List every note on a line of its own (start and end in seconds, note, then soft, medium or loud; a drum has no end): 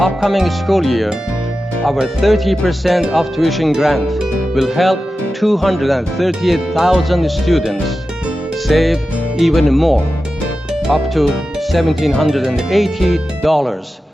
0.00 0.23 G1 medium
0.00 0.21 E5 medium
0.00 0.21 G5 medium
0.22 0.38 C5 medium
0.22 0.39 E5 medium
0.39 1.10 F2 medium
0.39 0.62 F3 medium
0.39 0.62 C4 medium
0.39 0.62 D#4 medium
0.39 0.63 G#4 medium
0.39 0.80 D#5 medium
0.39 0.81 G5 medium
0.83 0.95 F3 medium
0.83 0.95 C4 medium
0.83 0.95 D#4 medium
0.83 0.95 G#4 medium
1.12 1.95 D5 medium
1.12 2.00 F5 medium
1.27 1.97 A#1 medium
1.27 1.49 F3 medium
1.27 1.49 G#3 medium
1.27 1.49 D4 medium
1.27 1.49 F4 medium
1.27 1.50 A#4 medium
1.71 1.82 F3 medium
1.71 1.83 G#3 medium
1.71 1.83 D4 medium
1.71 1.83 F4 medium
1.71 1.83 A#4 medium
1.99 2.14 A#4 medium
1.99 2.16 D5 medium
2.14 2.84 C2 medium
2.14 2.37 C3 medium
2.14 2.37 G3 medium
2.14 2.37 B3 medium
2.14 2.37 E4 medium
2.14 2.37 G4 medium
2.14 2.56 C5 medium
2.18 2.57 E5 medium
2.58 2.69 C3 medium
2.58 2.70 G3 medium
2.58 2.70 B3 medium
2.58 2.70 E4 medium
2.58 2.70 G4 medium
2.84 3.00 B4 medium
2.84 3.03 D5 medium
3.01 3.71 G1 medium
3.01 3.23 C3 medium
3.01 3.24 G3 soft
3.01 3.24 B3 medium
3.01 3.24 E4 medium
3.01 3.42 G4 medium
3.01 3.24 G4 medium
3.01 3.43 C5 medium
3.44 3.56 C3 medium
3.44 3.56 G3 medium
3.44 3.56 B3 medium
3.44 3.56 E4 medium
3.44 3.56 G4 medium
3.73 4.15 E4 medium
3.73 4.15 A4 medium
3.88 4.58 C2 medium
3.88 4.10 C3 medium
3.88 4.10 G3 medium
3.88 4.10 B3 medium
3.88 4.10 E4 medium
3.88 4.11 G4 medium
4.19 4.57 G4 medium
4.19 4.58 B4 medium
4.32 4.43 C3 medium
4.32 4.43 G3 medium
4.32 4.43 B3 medium
4.32 4.44 E4 medium
4.32 4.44 G4 medium
4.59 5.42 G4 medium
4.59 5.43 C5 medium
4.74 4.96 C3 medium
4.74 4.96 G3 medium
4.74 4.96 A#3 medium
4.74 4.96 E4 medium
4.74 4.97 G4 medium
5.18 5.30 C3 medium
5.18 5.30 G3 medium
5.18 5.30 A#3 medium
5.18 5.30 E4 medium
5.18 5.30 G4 medium
5.62 6.04 F2 medium
5.62 5.83 F3 medium
5.62 5.84 C4 medium
5.62 5.84 E4 medium
5.62 5.84 A4 medium
6.06 6.48 G2 medium
6.06 6.17 F3 medium
6.06 6.18 C4 medium
6.06 6.18 E4 medium
6.06 6.18 A4 medium
6.34 6.49 A#4 medium
6.49 6.92 E2 medium
6.49 6.71 F3 medium
6.49 6.71 C4 medium
6.49 6.71 E4 medium
6.49 6.71 A4 medium
6.49 6.77 A4 medium
6.78 6.93 C5 medium
6.92 7.35 D2 medium
6.92 7.04 F3 medium
6.92 7.04 C4 medium
6.92 7.05 E4 medium
6.92 7.05 A4 loud
6.92 7.23 E5 medium
7.23 7.37 D5 medium
7.36 7.61 C2 medium
7.36 7.58 C3 medium
7.36 7.58 G3 medium
7.36 7.58 A#3 medium
7.36 7.58 D#4 medium
7.36 7.58 G4 medium
7.36 7.64 D#5 medium
7.64 7.80 D5 medium
7.64 muted upright bass stroke soft
7.79 8.21 A#1 medium
7.79 7.91 C3 medium
7.79 7.91 G3 loud
7.79 7.91 A#3 medium
7.79 7.92 D#4 medium
7.79 7.92 G4 loud
7.79 8.07 C5 medium
8.09 8.23 A#4 medium
8.22 8.64 F1 medium
8.22 8.45 F3 medium
8.22 8.45 C4 medium
8.22 8.45 D#4 medium
8.22 8.49 A4 medium
8.22 8.46 A4 medium
8.52 8.67 C5 medium
8.65 9.08 A1 medium
8.65 8.78 F3 medium
8.65 8.78 C4 medium
8.65 8.78 D#4 loud
8.65 8.79 A4 medium
8.65 8.94 D5 medium
8.94 9.12 A#4 medium
9.08 9.51 A#1 medium
9.08 9.31 D3 medium
9.08 9.32 F3 medium
9.08 9.32 A#3 medium
9.08 9.32 D4 medium
9.08 9.32 A4 medium
9.08 9.37 A4 medium
9.39 9.48 F4 medium
9.52 9.95 C2 medium
9.52 9.65 D3 medium
9.52 9.65 F3 medium
9.52 9.65 A#3 medium
9.52 9.65 D4 medium
9.52 9.66 A4 medium
9.95 10.37 D2 medium
9.95 10.19 D3 medium
9.95 10.19 F3 medium
9.95 10.19 A#3 medium
9.95 10.19 D4 medium
9.95 10.19 A4 medium
10.25 10.40 A#4 medium
10.37 10.81 A#1 medium
10.37 10.51 D3 medium
10.37 10.51 F3 medium
10.37 10.52 A#3 medium
10.37 10.52 D4 medium
10.37 10.52 A4 loud
10.41 10.67 C5 medium
10.69 10.84 D5 medium
10.82 11.25 C2 medium
10.82 11.05 C3 medium
10.82 11.05 G3 medium
10.82 11.05 A#3 medium
10.82 11.05 E4 medium
10.82 11.05 G4 medium
10.82 11.10 E5 medium
11.13 11.27 G4 soft
11.25 11.51 D2 medium
11.25 11.38 C3 medium
11.25 11.38 G3 medium
11.25 11.38 A#3 medium
11.25 11.38 E4 loud
11.25 11.38 G4 loud
11.25 11.53 A#4 medium
11.53 11.71 D5 medium
11.53 muted upright bass stroke soft
11.69 12.11 E2 medium
11.69 11.91 C3 medium
11.69 11.92 G3 medium
11.69 11.92 A#3 medium
11.69 11.92 E4 medium
11.69 11.92 G4 medium
11.69 11.97 E5 medium
11.98 12.15 F5 loud
12.12 12.55 G2 medium
12.12 12.24 C3 medium
12.12 12.25 G3 medium
12.12 12.25 A#3 medium
12.12 12.25 E4 medium
12.12 12.25 G4 loud
12.12 12.28 E5 medium
12.29 12.42 D5 medium
12.44 12.57 E5 medium
12.56 12.98 F2 medium
12.56 12.77 F3 medium
12.56 12.77 C4 medium
12.56 12.78 E4 medium
12.56 12.78 A4 medium
12.56 12.84 F5 medium
12.85 13.00 A4 medium
13.00 13.42 D2 medium
13.00 13.11 F3 medium
13.00 13.11 C4 medium
13.00 13.11 E4 medium
13.00 13.12 A4 medium
13.00 13.27 C5 medium
13.29 13.45 E5 medium
13.42 13.46 F3 medium
13.42 13.46 C4 medium
13.42 13.46 E4 medium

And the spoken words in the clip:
upcoming school year, our 30% of tuition grant will help 238,000 students save even more, up to $1,780